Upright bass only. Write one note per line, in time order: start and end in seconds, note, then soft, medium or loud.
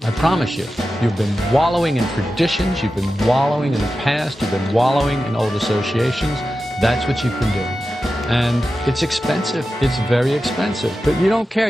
0.17 0.66 B2 medium
0.77 1.26 F#2 medium
1.38 1.87 A1 loud
1.98 2.47 A1 medium
2.59 3.08 C#2 medium
3.19 3.68 A1 medium
3.80 4.28 D2 medium
4.40 4.89 A2 medium
5.00 5.49 B2 medium
5.60 6.09 F#2 medium
6.21 6.70 C2 medium
6.81 7.30 D2 medium
7.42 7.91 F#2 medium
8.03 8.51 D2 medium
8.63 9.11 D2 medium
9.23 9.72 A2 medium
9.83 10.32 B2 medium
10.43 10.92 F#2 medium
11.04 11.42 C2 medium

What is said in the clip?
I promise you. You've been wallowing in traditions. You've been wallowing in the past. You've been wallowing in old associations. That's what you've been doing. And it's expensive. It's very expensive. But you don't care.